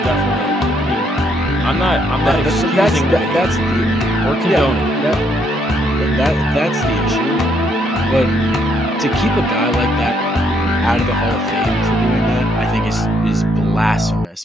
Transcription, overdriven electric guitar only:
X:1
M:4/4
L:1/16
Q:1/4=106
K:Amix
V:1 name="Overdriven electric guitar"
[G,B,DG]2 [G,B,DG] [B,DG] [G,B,DG]2 [G,B,DG] [B,DG] [G,B,DG] [B,DG] [G,B,DG] [B,DG] [G,B,DG]3 [B,DG] | [A,B,EA]2 [A,B,EA] [B,EA] [A,B,EA]2 [A,B,EA] [B,EA] [A,B,EA] [B,EA] [A,B,EA] [B,EA] [A,B,EA]3 [B,EA] | [D,A,DFA]2 [A,DFA] [DFA] [D,A,DFA]2 [A,DFA] [DFA] [A,DFA] [DFA] [A,DFA] [DFA] [D,A,DFA]3 [DFA] | [A,B,EA]2 [A,B,EA] [B,EA] [A,B,EA]2 [A,B,EA] [B,EA] [A,B,EA] [B,EA] [A,B,EA] [B,EA] [A,B,EA]3 [B,EA] |
[G,B,DG]2 [G,B,DG] [B,DG] [G,B,DG]2 [G,B,DG] [B,DG] [G,B,DG] [B,DG] [G,B,DG] [B,DG] [G,B,DG]3 [B,DG] | [A,,E,A,CEA]16 |]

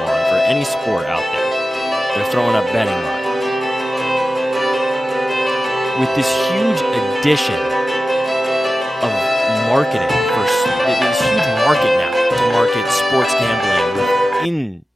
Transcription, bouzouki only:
X:1
M:6/8
L:1/8
Q:3/8=108
K:C
V:1 name="Bouzouki" clef=bass
[G,,D,CE] [G,,D,CE] [G,,D,CE] [G,,D,CE] [G,,D,CE] [G,,D,CE] | [A,,E,CG] [A,,E,CG] [A,,E,CG] [A,,E,CG] [A,,E,CG] [A,,E,CG] | [G,,D,B,G] [G,,D,B,G] [G,,D,B,G] [G,,D,B,G] [G,,D,B,G] [G,,D,B,G] | [C,E,A,G] [C,E,A,G] [C,E,A,G] [C,E,A,G] [C,E,A,G] [C,E,A,G] |
[G,,D,B,G] [G,,D,B,G] [G,,D,B,G] [G,,D,B,G] [G,,D,B,G] [G,,D,B,G] | [C,E,A,G] [C,E,A,G] [C,E,A,G] [C,E,A,G] [C,E,A,G] [C,E,A,G] | [G,,D,B,G] [G,,D,B,G] [G,,D,B,G] [G,,D,B,G] [G,,D,B,G] [G,,D,B,G] | [C,E,A,G] [C,E,A,G] [C,E,A,G] [C,E,A,G] [C,E,A,G] [C,E,A,G] |
[G,,D,CE] [G,,D,CE] [G,,D,CE] [G,,D,CE] [G,,D,CE] [G,,D,CE] | [A,,F,CF]2 [A,,F,CF] [A,,F,CF]2 [A,,F,CF] | [A,,F,CF]2 [A,,F,CF] [A,,F,CF]2 [A,,F,CF] | [G,,D,B,G]2 [G,,D,B,G] [G,,D,B,G]2 [G,,D,B,G] |
[G,,D,B,G]2 [G,,D,B,G] [G,,D,B,G]2 [G,,D,B,G] |]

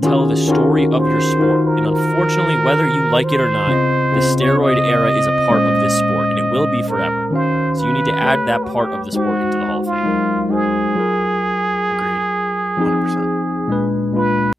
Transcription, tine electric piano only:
X:1
M:4/4
L:1/8
Q:"Swing 16ths" 1/4=66
K:Ebdor
V:1 name="Tine electric piano"
[E,DFGA] [E,DFGB]2 [E,EFGBc]3 z2 | [D,CFe] [D,CFc]3 [B,,A,Dc]3 z | [E,DGf]2 [=A,=G=B^c]2 [_A,E_G=c]2 [G,A,E_B] [A,EGc] | [G,FAB]3 z [F,CEA]2 [B,,A,=D_c] [B,,A,DF] |]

